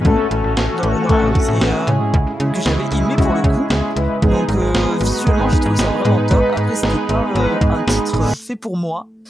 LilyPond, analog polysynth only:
\new Staff \with { instrumentName = "Analog polysynth" } { \time 4/4 \key gis \phrygian \tempo 4 = 115 <a cis' fis' a'>8 <a cis' fis' a'>8 <a cis' fis' a'>8 <a cis' fis' a'>8 <a cis' fis' a'>8 <a cis' fis' a'>8 <a cis' fis' gis'>8 <gis cis' e' gis'>8~ | <gis cis' e' gis'>8 <gis cis' e' gis'>8 <gis cis' e' gis'>8 <gis cis' e' gis'>8 <gis cis' e' fis'>8 <gis cis' e' gis'>8 <gis cis' e' gis'>8 <gis cis' e' b'>8 | <gis b dis' gis'>8 <gis b dis' gis'>8 <gis b dis' gis'>8 <gis b dis' fis'>8 <gis b dis' gis'>8 <gis b dis' gis'>8 <gis b dis' gis'>8 <gis b dis' gis'>8 | <gis b dis' b'>8 <gis b dis' gis'>8 <gis b dis' gis'>8 <gis b dis' gis'>8 <gis b dis' b'>8 <gis b dis' gis'>8 <gis b dis' gis'>8 <gis b dis' gis'>8 | }